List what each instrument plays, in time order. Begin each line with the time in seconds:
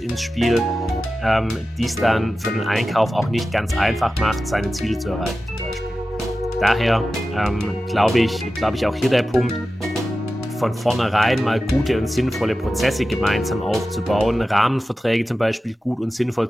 0.09 tonewheel organ D#2, hollow-body jazz guitar C#5, ride
0.41 tonewheel organ C#4 D#4 F4 F#4 A#4, hollow-body jazz guitar F5, snare
0.55 tonewheel organ F2, hollow-body jazz guitar G#5, hi-hat pedal, ride
0.88 hollow-body jazz guitar F#5, kick, ride
1.03 tonewheel organ C2, hollow-body jazz guitar E5, ride
1.49 tonewheel organ D#2, hi-hat pedal, ride
1.82 snare, ride
1.96 tonewheel organ F2 G#3 B3 D#4 F4 G#4, ride
2.43 tonewheel organ G#2 G#3 B3 D#4 F4 G#4, hi-hat pedal, ride
2.76 snare, ride
2.90 tonewheel organ A#2, high tom
3.06 mid tom
3.22 mid tom
3.37 tonewheel organ F2, snare, hi-hat pedal
3.69 tonewheel organ D#4 F#4, kick, crash
3.84 tonewheel organ D#2 F4 G#4
4.16 hollow-body jazz guitar D#3 F#3 C#4, tonewheel organ D#4 F#4, kick, ride
4.31 tonewheel organ B1, hi-hat pedal
4.63 ride
4.78 tonewheel organ C#2 D#4 F#4, ride
5.11 hollow-body jazz guitar D#3 F#3 C#4 F4
5.24 tonewheel organ A#1, snare, hi-hat pedal, ride
5.48 tonewheel organ A4
5.58 tonewheel organ F#4 A#4, ride
5.72 tonewheel organ F#1, ride
6.19 tonewheel organ G#1, snare, hi-hat pedal, ride
6.52 ride
6.65 tonewheel organ A#1, ride
6.99 hollow-body jazz guitar D#3 C#4 F4
7.13 tonewheel organ F2 F4 G#4, snare, hi-hat pedal, ride
7.45 kick, ride
7.60 tonewheel organ F#2 F#4 A#4, ride
7.93 hollow-body jazz guitar D#3 C#4
8.07 tonewheel organ F2, snare, hi-hat pedal, ride
8.40 tonewheel organ F4 G#4, ride
8.54 tonewheel organ D#2 D#4 F#4, ride
9.01 tonewheel organ A#2, snare, hi-hat pedal, ride
9.34 tonewheel organ A#3 C#4, ride
9.48 tonewheel organ F#2 A#3 D#4, ride
9.81 tonewheel organ D#4 F#4, snare
9.95 tonewheel organ G#2, hollow-body jazz guitar D#3 F#3 C#4, snare, hi-hat pedal, ride
10.28 ride
10.42 tonewheel organ A#2, ride
10.75 snare
10.89 tonewheel organ F#2, snare, hi-hat pedal, ride
11.22 tonewheel organ B3 D#4, ride
11.36 tonewheel organ G#2 D#4 G#4, ride
11.61 tonewheel organ D#4
11.69 tonewheel organ D#4 F#4, kick, ride
11.83 tonewheel organ D#2, hi-hat pedal
12.17 ride
12.28 tonewheel organ F#2 F4
12.32 tonewheel organ D#4 F#4, snare, ride
12.63 hollow-body jazz guitar G#3 B3 F#4 A#4, kick
12.77 tonewheel organ C#2, snare, hi-hat pedal, ride
13.12 tonewheel organ F#4 A#4, ride
13.25 tonewheel organ D#2, hollow-body jazz guitar D#3 F#3 C#4 F4, ride
13.57 tonewheel organ D#2
13.72 tonewheel organ F2, snare, hi-hat pedal, ride
14.05 hollow-body jazz guitar D#3 F#3 C#4 F4, ride
14.19 tonewheel organ A#1, ride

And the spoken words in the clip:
ins Spiel, ähm, die es dann für den Einkauf auch nicht ganz einfach macht, seine Ziele zu erreichen zum Beispiel. Daher ähm, glaube ich, glaube ich auch hier der Punkt, von vornherein mal gute und sinnvolle Prozesse gemeinsam aufzubauen, Rahmenverträge zum Beispiel gut und sinnvoll